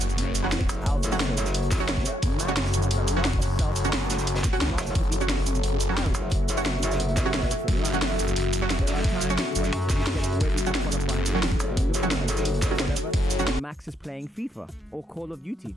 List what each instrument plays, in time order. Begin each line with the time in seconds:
Already playing: ambient pad F#4 A4 C#5, sub drop
0.01 detuned saw bass F#1, closed hi-hat, shaker
0.10 shaker
0.18 detuned saw bass F#1, closed hi-hat
0.35 closed hi-hat, shaker
0.42 synth stab F#3 C#4 F#4, snare
0.52 snare, closed hi-hat
0.61 kick, closed hi-hat
0.69 wobble bass F#1, closed hi-hat, shaker
0.86 kick, closed hi-hat
1.03 closed hi-hat, shaker
1.12 synth stab F#3 C#4 F#4, shaker
1.20 snare, closed hi-hat
1.37 closed hi-hat, shaker
1.45 snare, shaker
1.54 closed hi-hat
1.63 closed hi-hat
1.71 kick, snare, closed hi-hat, open hi-hat, shaker
1.80 synth stab F#3 C#4 F#4
1.89 snare, closed hi-hat, open hi-hat
1.97 kick, snare
2.06 closed hi-hat, shaker
2.22 detuned saw bass F#1, kick, closed hi-hat
2.31 closed hi-hat
2.39 closed hi-hat, shaker
2.48 synth stab F#3 C#4 F#4, shaker
2.56 snare, closed hi-hat, open hi-hat
2.74 detuned saw bass F#1, closed hi-hat, shaker
2.82 shaker
2.91 detuned saw bass F#1, closed hi-hat
3.08 closed hi-hat, shaker
3.16 synth stab F#3 C#4 F#4, snare
3.25 snare, closed hi-hat
3.33 kick
3.42 detuned saw bass F#1, closed hi-hat, shaker
3.59 kick, closed hi-hat
3.76 closed hi-hat, shaker
3.85 synth stab F#3 C#4 F#4, shaker
3.93 detuned saw bass F#1, snare, closed hi-hat
4.10 snare, closed hi-hat, shaker
4.19 snare, shaker
4.27 closed hi-hat
4.35 snare, closed hi-hat
4.44 kick, snare, closed hi-hat, shaker
4.53 synth stab F#3 C#4 F#4, closed hi-hat
4.61 detuned saw bass C#2, snare, closed hi-hat
4.69 kick, snare
4.78 wobble bass F#1, snare, closed hi-hat, open hi-hat, shaker
4.87 shaker
4.95 detuned saw bass F#1, ambient pad E5, kick, closed hi-hat
5.03 closed hi-hat
5.12 closed hi-hat, shaker
5.21 synth stab F#3 C#4 F#4, shaker
5.29 snare, closed hi-hat, open hi-hat
5.46 detuned saw bass F#1, closed hi-hat, shaker
5.55 shaker
5.63 detuned saw bass F#1, closed hi-hat
5.80 closed hi-hat, shaker
5.89 synth stab F#3 C#4 F#4, snare
5.97 snare, closed hi-hat
6.06 kick, closed hi-hat
6.14 wobble bass F#1, closed hi-hat, shaker
6.31 kick, closed hi-hat
6.49 closed hi-hat, shaker
6.57 synth stab F#3 C#4 F#4, shaker
6.66 snare, closed hi-hat
6.83 closed hi-hat, shaker
6.91 snare, shaker
7.00 closed hi-hat
7.08 closed hi-hat
7.17 kick, snare, closed hi-hat, open hi-hat, shaker
7.25 synth stab F#3 C#4 F#4
7.34 snare, closed hi-hat, open hi-hat
7.42 kick, snare
7.51 closed hi-hat, shaker
7.68 detuned saw bass F#1, kick, closed hi-hat
7.76 closed hi-hat
7.85 closed hi-hat, shaker
7.94 synth stab F#3 C#4 F#4, shaker
8.02 snare, closed hi-hat, open hi-hat
8.19 detuned saw bass F#1, closed hi-hat, shaker
8.28 shaker
8.36 detuned saw bass F#1, closed hi-hat
8.53 closed hi-hat, shaker
8.62 synth stab F#3 C#4 F#4, snare
8.70 snare, closed hi-hat
8.79 kick, closed hi-hat
8.87 detuned saw bass F#1, snare, closed hi-hat, open hi-hat, shaker
8.95 snare, open hi-hat
9.04 kick, snare, closed hi-hat, open hi-hat
9.21 closed hi-hat, shaker
9.30 synth stab F#3 C#4 F#4, shaker
9.38 snare, closed hi-hat
9.55 detuned saw bass F#1, closed hi-hat, shaker
9.64 snare, shaker
9.73 wobble bass F#2, closed hi-hat
9.81 closed hi-hat
9.89 kick, snare, closed hi-hat, open hi-hat, shaker
9.98 snare, open hi-hat
10.06 snare, closed hi-hat, open hi-hat
10.15 kick, snare, open hi-hat
10.24 closed hi-hat, shaker
10.33 closed hi-hat
10.40 detuned saw bass F#1, ambient pad C#5, kick, closed hi-hat
10.49 closed hi-hat
10.58 closed hi-hat, shaker
10.66 synth stab F#3 C#4 F#4, shaker
10.75 snare, closed hi-hat, open hi-hat
10.92 detuned saw bass F#1, closed hi-hat, shaker
11.00 shaker
11.09 detuned saw bass F#1, closed hi-hat
11.26 closed hi-hat, shaker
11.35 synth stab F#3 C#4 F#4, snare
11.43 snare, closed hi-hat
11.52 kick, closed hi-hat
11.60 wobble bass F#1, closed hi-hat, shaker
11.77 kick, closed hi-hat
11.94 closed hi-hat, shaker
12.03 synth stab F#3 C#4 F#4, shaker
12.11 snare, closed hi-hat
12.28 closed hi-hat, shaker
12.37 snare, shaker
12.45 closed hi-hat
12.54 closed hi-hat
12.62 kick, snare, closed hi-hat, open hi-hat, shaker
12.71 synth stab F#3 C#4 F#4
12.79 snare, closed hi-hat
12.88 kick, snare
12.96 closed hi-hat, shaker
13.13 detuned saw bass F#1, kick, closed hi-hat
13.22 closed hi-hat
13.31 closed hi-hat, shaker
13.39 synth stab F#3 C#4 F#4, shaker
13.48 snare, closed hi-hat, open hi-hat